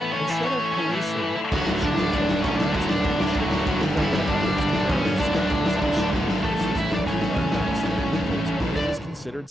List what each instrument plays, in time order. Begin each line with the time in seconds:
0.00 overdriven electric guitar A2 E3 A3, lead electric guitar B3 B4
0.12 overdriven electric guitar A2 E3 A3, lead electric guitar C#4 C#5
0.29 overdriven electric guitar A2 E3 A3, lead electric guitar E3 E4
0.44 overdriven electric guitar A2 E3 A3, lead electric guitar C#4 C#5
0.59 overdriven electric guitar A2 E3 A3
0.74 overdriven electric guitar A2 E3 A3, lead electric guitar C#4 C#5
0.89 overdriven electric guitar A2 E3 A3, lead electric guitar E3
0.94 lead electric guitar E4
1.05 overdriven electric guitar A2 E3 A3
1.22 overdriven electric guitar A2 E3 A3
1.36 overdriven electric guitar D2 A2 D3
1.52 picked electric bass D1, overdriven electric guitar D2 A2 D3, lead electric guitar F#3 F#4, kick, crash
1.67 picked electric bass D1, overdriven electric guitar D2 A2 D3, snare
1.82 picked electric bass D1, overdriven electric guitar D2 A2 D3, lead electric guitar D4 D5, kick, ride
1.97 picked electric bass D1, overdriven electric guitar D2 A2 D3, snare
2.13 picked electric bass D1, overdriven electric guitar D2 A2 D3, lead electric guitar D4 D5, kick, ride
2.29 picked electric bass D1, overdriven electric guitar D2 A2 D3, snare
2.42 picked electric bass B1, overdriven electric guitar D2 A2 D3, lead electric guitar C#4 C#5, kick, ride
2.56 picked electric bass D2, lead electric guitar D4 D5, snare
2.61 overdriven electric guitar D2 A2 D3
2.72 picked electric bass D1, distorted electric guitar D2, lead electric guitar F#3 F#4, kick, ride
2.76 overdriven electric guitar D2 A2 D3
2.89 picked electric bass D1, overdriven electric guitar D2 A2 D3, lead electric guitar D4 D5, snare
3.04 picked electric bass D1, overdriven electric guitar D2 A2 D3, kick, ride
3.20 picked electric bass D1, overdriven electric guitar D2 A2 D3, lead electric guitar D4 D5, snare
3.34 picked electric bass D1, overdriven electric guitar D2 A2 D3, lead electric guitar F#3 F#4, kick, ride
3.50 picked electric bass D1, overdriven electric guitar D2 A2 D3, snare
3.66 picked electric bass D1, overdriven electric guitar D2 A2 D3, kick, ride
3.81 picked electric bass G1, overdriven electric guitar G2 D3 G3, snare
3.97 picked electric bass G1, overdriven electric guitar G2 D3 G3, lead electric guitar E3 E4, kick, crash
4.11 picked electric bass G1, overdriven electric guitar G2 D3 G3, lead electric guitar E3 E4, snare
4.27 picked electric bass G1, overdriven electric guitar G2 D3 G3, lead electric guitar D4 D5, kick, ride
4.43 picked electric bass G1, overdriven electric guitar G2 D3 G3, snare
4.58 picked electric bass G1, overdriven electric guitar G2 D3 G3, lead electric guitar D4 D5, kick, ride
4.73 picked electric bass G1, overdriven electric guitar G2 D3 G3, snare
4.89 picked electric bass E2, overdriven electric guitar G2 D3 G3, lead electric guitar C#4 C#5, kick, ride
5.05 picked electric bass G2, overdriven electric guitar G2 D3 G3, snare
5.19 picked electric bass D1, overdriven electric guitar D2 A2 D3, lead electric guitar D4 D5, kick, ride
5.35 picked electric bass D1, overdriven electric guitar D2 A2 D3, snare
5.50 picked electric bass D1, overdriven electric guitar D2 A2 D3, kick, ride
5.65 picked electric bass D1, overdriven electric guitar D2 A2 D3, snare
5.82 picked electric bass D1, overdriven electric guitar D2 A2 D3, kick, ride
5.97 picked electric bass D1, overdriven electric guitar D2 A2 D3, snare
6.13 picked electric bass D1, overdriven electric guitar D2 A2 D3, kick, snare
6.29 picked electric bass G#1, overdriven electric guitar D2 A2 D3, snare
6.43 picked electric bass A1, overdriven electric guitar A2 E3 A3, lead electric guitar A3 A4, kick, open hi-hat
6.58 picked electric bass A1, overdriven electric guitar A2 E3 A3, snare
6.74 picked electric bass A1, overdriven electric guitar A2 E3 A3, lead electric guitar E4 E5, kick, open hi-hat
6.91 picked electric bass A1, overdriven electric guitar A2 E3 A3, lead electric guitar D4 D5, snare
6.99 kick
7.04 picked electric bass A1, overdriven electric guitar A2 E3 A3, lead electric guitar C#4, kick, open hi-hat
7.09 lead electric guitar C#5
7.20 overdriven electric guitar A2 E3 A3, snare
7.36 picked electric bass E2, overdriven electric guitar A2 E3 A3, kick, open hi-hat
7.51 picked electric bass A1, overdriven electric guitar A2 E3 A3, snare
7.60 kick
7.67 picked electric bass A1, overdriven electric guitar A2 E3 A3, kick, open hi-hat
7.82 picked electric bass A1, overdriven electric guitar A2 E3 A3, snare
7.98 picked electric bass A1, overdriven electric guitar A2 E3 A3, kick, open hi-hat
8.13 picked electric bass A1, overdriven electric guitar A2 E3 A3, snare
8.22 kick
8.30 picked electric bass A1, overdriven electric guitar A2 E3 A3, kick, snare
8.45 picked electric bass A1, overdriven electric guitar A2 E3 A3
8.60 picked electric bass A1, overdriven electric guitar A2 E3 A3, kick, snare
8.75 picked electric bass D1, overdriven electric guitar D2 A2 D3, lead electric guitar D5, kick, crash